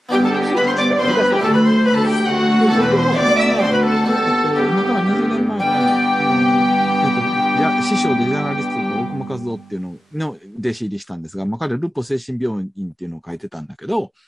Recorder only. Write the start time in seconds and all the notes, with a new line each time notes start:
0.13 G4
0.24 A4
0.35 G4
0.57 B4
0.68 C5
0.78 D5
1.00 C5
1.11 C5
1.16 B4
1.33 G4
1.44 A4
1.54 B4
1.65 C5
1.86 B4
1.96 A4
2.07 G4
2.28 F#4
2.71 A4
2.83 B4
2.93 C5
3.14 E5
3.18 D5
3.37 E5
3.49 D5
3.60 C5
3.72 B4
3.83 A4
4.07 A4
4.56 G4 A4
5.60 G5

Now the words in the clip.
確かに、僕はそうです。で、僕も実は、えっと、今から20年前に、あの、えっと、じゃ、師匠でジャーナリストの大熊和夫っていうのの弟子入りしたんですが、まあ、彼、ルポ精神病院っていうのを書いてたんだけど、